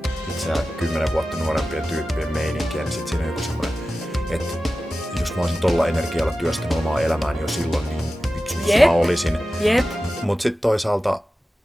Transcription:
0.04 analog synth bass F1, analog synth pad C3 F3 G#3 G4, analog synth lead C5, kick, closed hi-hat, crash
0.16 closed hi-hat
0.30 analog synth bass F2, grand piano G#3 F4 G4 C5, open hi-hat
0.42 analog synth bass F2, analog synth lead C#5, closed hi-hat
0.55 analog synth bass F1, kick, snare, closed hi-hat
0.68 grand piano G#3 F4 G4 C5
0.81 analog synth bass F2, analog synth lead D#5, open hi-hat
0.94 closed hi-hat
1.07 analog synth bass F1, kick, closed hi-hat
1.19 grand piano G#3 F4 G4 C5
1.32 analog synth bass F2, open hi-hat
1.45 analog synth bass F2, closed hi-hat
1.57 analog synth bass F1, grand piano G#3 F4 G4 C5, analog synth lead F5, kick, snare, closed hi-hat
1.71 closed hi-hat
1.84 analog synth bass F2, open hi-hat
1.96 grand piano A#3 D4 F4 C5, closed hi-hat
2.09 analog synth bass A#1, analog synth pad D3 A#3 F4, analog synth lead D5, kick, closed hi-hat
2.21 closed hi-hat
2.34 analog synth bass A#2, grand piano A#3 D4 F4 C5, open hi-hat
2.48 analog synth bass A#2, closed hi-hat
2.60 analog synth bass A#1, kick, snare, closed hi-hat
2.73 grand piano A#3 D4 F4 C5
2.86 analog synth bass A#2, analog synth lead C5, open hi-hat
2.99 closed hi-hat
3.12 analog synth bass A#1, analog synth lead A#4, kick, closed hi-hat
3.24 grand piano A#3 D4 F4 C5
3.37 analog synth bass A#2, snare, open hi-hat
3.50 analog synth bass A#2, closed hi-hat
3.63 analog synth bass A#1, grand piano A#3 D4 F4 C5, kick, snare, closed hi-hat
3.76 closed hi-hat
3.89 analog synth bass A#2, open hi-hat
4.01 grand piano G#3 F4 G4 C5, closed hi-hat
4.14 analog synth bass F1, analog synth pad G#3 G4, analog synth lead C5, kick, closed hi-hat
4.27 closed hi-hat
4.40 analog synth bass F2, grand piano G#3 F4 G4 C5, open hi-hat
4.52 analog synth bass F2, analog synth lead C#5, closed hi-hat
4.65 analog synth bass F1, kick, snare, closed hi-hat
4.78 grand piano G#3 F4 G4 C5
4.91 analog synth bass F2, analog synth lead D#5, open hi-hat
5.04 closed hi-hat
5.17 analog synth bass F1, kick, closed hi-hat
5.29 grand piano G#3 F4 G4 C5
5.42 analog synth bass F2, open hi-hat
5.55 analog synth bass F2, closed hi-hat
5.68 analog synth bass F1, grand piano G#3 F4 G4 C5, analog synth lead F5, kick, snare, closed hi-hat
5.80 closed hi-hat
5.94 analog synth bass F2, analog synth lead F5, open hi-hat
6.06 grand piano A#3 C#4 F4 C#5, closed hi-hat
6.19 analog synth bass A#1, analog synth pad C#3 F3 A#3 F4 A#4, kick, closed hi-hat
6.32 closed hi-hat
6.45 analog synth bass A#2, grand piano A#3 C#4 F4 C#5, analog synth lead D#5, open hi-hat
6.58 analog synth bass A#2, closed hi-hat
6.71 analog synth bass A#1, analog synth lead C#5, kick, snare, closed hi-hat
6.83 grand piano A#3 C#4 F4 C#5
6.96 analog synth bass A#2, open hi-hat
7.09 closed hi-hat
7.22 analog synth bass A#1, kick, closed hi-hat
7.35 grand piano A#3 C#4 F4 C#5
7.48 analog synth bass A#2, grand piano A#3 C#4 F4 C#5, snare, open hi-hat
7.60 analog synth bass A#2, closed hi-hat
7.73 analog synth bass A#1, kick, snare, closed hi-hat
7.85 grand piano A#3 C#4 F4 D#5, closed hi-hat
7.99 analog synth bass A#2, open hi-hat
8.12 closed hi-hat
8.24 analog synth bass F1, analog synth pad C3 G#3 G4, analog synth lead C5, kick, closed hi-hat
8.38 closed hi-hat
8.50 analog synth bass F2, grand piano G#3 F4 G4 C5, open hi-hat
8.63 analog synth bass F2, analog synth lead C#5, closed hi-hat
8.75 analog synth bass F1, kick, snare, closed hi-hat
8.89 grand piano G#3 F4 G4 C5
9.02 analog synth bass F2, analog synth lead D#5, open hi-hat
9.15 closed hi-hat
9.27 analog synth bass F1, kick, closed hi-hat
9.40 grand piano G#3 F4 G4 C5
9.53 analog synth bass F2, open hi-hat
9.65 analog synth bass F2, closed hi-hat
9.78 analog synth bass F1, grand piano G#3 F4 G4 C5, analog synth lead F5, kick, snare, closed hi-hat
9.91 closed hi-hat
10.04 analog synth bass F2, open hi-hat
10.17 grand piano A#3 D4 F4 C5, closed hi-hat

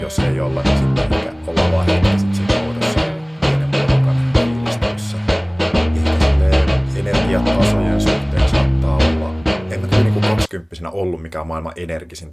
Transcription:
0.02 muted upright bass stroke
0.18 upright bass C2, brush sweep, kick, snare
0.64 upright bass C#2, kick, snare, hi-hat pedal
0.80 upright bass C2
0.95 upright bass G#1, snare
1.10 upright bass D#2, brush sweep, kick, snare
1.56 upright bass F2, kick, snare, hi-hat pedal
1.87 snare
2.02 upright bass G2, brush sweep, kick, snare
2.48 upright bass A#2, kick, snare, hi-hat pedal
2.81 snare
2.96 upright bass D#3, brush sweep, kick, snare
3.42 upright bass C#3, kick, snare, hi-hat pedal
3.72 snare
3.88 upright bass C3, brush sweep, kick, snare
4.34 upright bass A#2, kick, snare, hi-hat pedal
4.66 snare
4.82 upright bass G#2, brush sweep, kick, snare
5.28 upright bass F2, kick, snare, hi-hat pedal
5.59 snare
5.74 upright bass D#2, brush sweep, kick, snare
6.05 snare
6.20 upright bass C#2, kick, snare, hi-hat pedal
6.52 snare
6.67 upright bass C2, brush sweep, kick, snare
7.13 upright bass A#1, kick, snare, hi-hat pedal
7.45 snare
7.59 upright bass G#1, brush sweep, kick, snare
8.06 upright bass C#2, kick, snare, hi-hat pedal
8.37 kick, snare
8.53 upright bass C2, brush sweep, kick, snare
8.99 upright bass D#2, kick, snare, hi-hat pedal
9.46 upright bass F#2, brush sweep, kick, snare
9.91 upright bass G#2, kick, snare, hi-hat pedal
10.22 snare
10.38 upright bass D#2, brush sweep, kick, snare

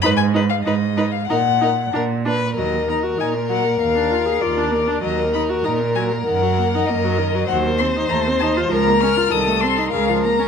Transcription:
0.02 cello G#2, viola D#4, violin B4 B5
0.17 violin G#5
0.34 viola D#4, violin B4
0.49 violin F5
0.63 cello G#2, viola D#4, violin B4 D#5
0.97 viola D#4, violin B4
1.11 violin F5
1.27 cello A#2, viola D#4, violin A#4 F#5
1.61 viola D#4, violin A#4
1.93 cello A#2, viola D4, violin A#4
2.25 viola D4, violin B4
2.57 cello D#2, viola F#3, violin A#4 D#5
2.73 viola A#3
2.88 viola D#4, violin A#5
3.03 viola F#4
3.18 cello A#2, viola D#4, violin G#5
3.34 viola A#3
3.50 viola F#3, violin F#5
3.64 viola A#3
3.80 cello D#2, viola A#3, violin F5
3.96 viola D4
4.11 viola F4
4.26 viola G#4
4.41 cello D#2, viola F4, violin D5
4.57 viola D4
4.72 viola A#3
4.88 viola D4
5.02 cello D#2, viola F#3, violin A#4 D#5
5.18 viola A#3
5.33 viola D#4, violin B5
5.49 viola F#4
5.64 cello A#2, viola D#4, violin A#5
5.80 viola A#3
5.95 viola F#3, violin G#5
6.11 viola A#3
6.26 cello F#2, viola D#3, violin F#5
6.43 viola F#3
6.58 viola A#3
6.75 viola D#4
6.87 cello F#2, viola A#3, violin D#5
7.04 viola F#3
7.18 viola D#3
7.34 viola F#3
7.48 cello D#2, viola F#3, violin C5 F#5
7.66 viola A#3
7.78 viola C4, violin C6
7.96 viola D#4
8.09 cello D#2, viola A3, violin A#5
8.27 viola C4
8.40 viola D#4, violin A5
8.57 viola F4
8.70 cello C#2, viola F3, violin A#4 A#5
8.87 viola A#3
9.01 viola C#4, violin F6
9.17 viola F4
9.31 cello C2, viola D#3, violin A4 D#6
9.48 viola A3
9.61 viola C4, violin C6
9.78 viola D#4
9.91 cello C#2, viola C#3, violin A#4 F5
10.09 viola F3
10.24 viola A#3, violin A#5
10.39 viola C#4

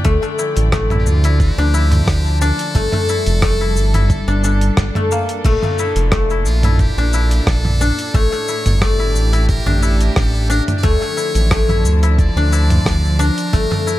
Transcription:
Already playing: string section A3 D5 G5, guzheng D4 E4
0.05 analog synth bass D2, string section D3, guzheng A3, kick, closed hi-hat, shaker
0.22 guzheng A3, shaker
0.35 string section F3, guzheng E4, shaker
0.57 analog synth bass A1, closed hi-hat, shaker
0.72 guzheng A3, kick, cross-stick, closed hi-hat, shaker
0.90 guzheng E4, mid tom, shaker
0.99 muted trumpet G4
1.06 analog synth bass D2, muted trumpet F4, shaker
1.24 guzheng E4, string section A5, closed hi-hat, shaker
1.40 muted trumpet G4, kick, closed hi-hat, shaker
1.58 analog synth bass D2, guzheng D4, shaker
1.74 guzheng E4, shaker
1.92 closed hi-hat, mid tom, shaker
2.07 analog synth bass D2, kick, cross-stick, closed hi-hat, shaker
2.26 shaker
2.41 guzheng D4, muted trumpet A4, shaker
2.59 closed hi-hat, shaker
2.75 analog synth bass G1, string section G3, guzheng A3, kick, closed hi-hat, shaker
2.84 string section D4 A4
2.92 guzheng A3, mid tom, shaker
3.09 guzheng E4, shaker
3.26 analog synth bass F1, closed hi-hat, shaker
3.42 guzheng A3, kick, cross-stick, closed hi-hat, shaker
3.61 guzheng E4, shaker
3.76 analog synth bass G1, shaker
3.94 guzheng E4, closed hi-hat, mid tom, shaker
4.10 kick, closed hi-hat, shaker
4.28 analog synth bass G1, guzheng D4, shaker
4.44 guzheng D4, shaker
4.61 closed hi-hat, shaker
4.77 analog synth bass G1, kick, cross-stick, closed hi-hat, shaker
4.95 guzheng A3, mid tom, shaker
5.11 guzheng A#3, shaker
5.29 closed hi-hat, shaker
5.45 analog synth bass A#1, string section A#2, guzheng A3, kick, closed hi-hat, crash, shaker
5.63 guzheng A3, mid tom, shaker
5.79 guzheng E4, shaker
5.96 analog synth bass F1, closed hi-hat, shaker
6.12 guzheng A3, kick, cross-stick, closed hi-hat, shaker
6.30 guzheng E4, shaker
6.45 analog synth bass A#1, muted trumpet F4, shaker
6.63 guzheng E4, closed hi-hat, mid tom, shaker
6.79 muted trumpet G4, kick, closed hi-hat, shaker
6.97 analog synth bass A#1, guzheng D4, shaker
7.13 guzheng E4, shaker
7.31 closed hi-hat, shaker
7.47 analog synth bass A#1, muted trumpet A4, kick, cross-stick, closed hi-hat, shaker
7.65 mid tom, shaker
7.81 guzheng D4, shaker
7.99 closed hi-hat, shaker
8.14 analog synth bass A1, string section A2, guzheng A3, muted trumpet C#5, kick, closed hi-hat, shaker
8.32 guzheng A3, shaker
8.41 string section A3
8.48 guzheng E4, shaker
8.66 analog synth bass G1, closed hi-hat, mid tom, shaker
8.81 guzheng A3, muted trumpet D5, kick, cross-stick, closed hi-hat, shaker
8.86 string section G4 E5
8.99 guzheng E4, shaker
9.15 analog synth bass A1, shaker
9.33 guzheng E4, closed hi-hat, shaker
9.49 muted trumpet A#4, kick, closed hi-hat, shaker
9.66 analog synth bass A1, guzheng D4, mid tom, shaker
9.82 guzheng E4, muted trumpet A4, shaker
10.01 muted trumpet A#4, closed hi-hat, shaker
10.16 analog synth bass A1, muted trumpet A4, kick, cross-stick, closed hi-hat, shaker
10.35 shaker
10.50 guzheng D4, muted trumpet A#4, shaker
10.68 closed hi-hat, mid tom, shaker
10.77 muted trumpet D5
10.83 analog synth bass D2, string section D3, guzheng A3, muted trumpet C#5, kick, closed hi-hat, shaker
11.02 guzheng A3, shaker
11.08 string section F3
11.17 guzheng E4, shaker
11.35 analog synth bass A1, closed hi-hat, shaker
11.51 guzheng A3, kick, cross-stick, closed hi-hat, shaker
11.69 guzheng E4, mid tom, shaker
11.74 string section A5
11.84 analog synth bass D2, shaker
12.03 guzheng E4, closed hi-hat, shaker
12.19 muted trumpet D5, kick, closed hi-hat, shaker
12.36 analog synth bass D2, guzheng D4, shaker
12.52 guzheng E4, shaker
12.70 closed hi-hat, mid tom, shaker
12.86 analog synth bass D2, kick, cross-stick, closed hi-hat, shaker
13.05 shaker
13.19 guzheng D4, muted trumpet A#4, shaker
13.38 closed hi-hat, shaker
13.53 analog synth bass G1, string section G3, guzheng A3, kick, closed hi-hat, shaker
13.71 guzheng A3, mid tom, shaker
13.87 guzheng E4, shaker

